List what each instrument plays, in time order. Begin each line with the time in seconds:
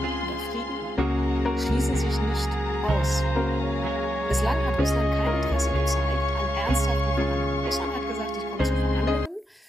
Already playing: fingered electric bass C#2, grand piano C4 C#4 F4 G#4, string section G#4 F5 C6
0.02 clean electric guitar G#3 C4 F4 G#4
0.98 fingered electric bass C#2, clean electric guitar C#3 F#3 G#3 F#4 A#4, grand piano C#3 A#3 C#4 F#4 G#4, string section G#4 F#5 A#5
1.45 grand piano A#3 C#4 F#4 A#4
1.69 fingered electric bass C#2
1.93 fingered electric bass C#2, clean electric guitar F#3 G#3 F#4 A#4, flugelhorn G#4
2.88 fingered electric bass C#2, clean electric guitar C#3 F#3 G#3 F#4 A#4, flugelhorn C5, string section F5
3.35 grand piano A#3 C#4 F#4 A#4
3.62 flugelhorn C#5
3.83 clean electric guitar F#3 G#3 F#4 A#4
4.31 fingered electric bass C2
4.78 fingered electric bass C#2, grand piano C#3 G#3 C#4 F4 G#4, clean electric guitar C#3 G#3 C#4 F4 G#4, flugelhorn D#5, string section F5 C#6
5.26 grand piano G#3 C#4 E4 A#4
5.33 grand piano F4
5.50 fingered electric bass C#2, flugelhorn C#5
5.73 fingered electric bass C#2, clean electric guitar G#3 C#4 F4 G#4
6.68 fingered electric bass C#2, clean electric guitar C#3 G#3 C#4 F4 G#4
7.17 grand piano G#3 C#4 F4 G#4
7.63 clean electric guitar G#3 C#4 F4 G#4
8.59 fingered electric bass C#2, clean electric guitar C#3 G#3 C4 D#4 G#4, grand piano C#3 G#3 C4 D#4 G#4 C5, string section G#4 D#5 C6
9.07 grand piano G#3 C4 D#4 G#4 D#5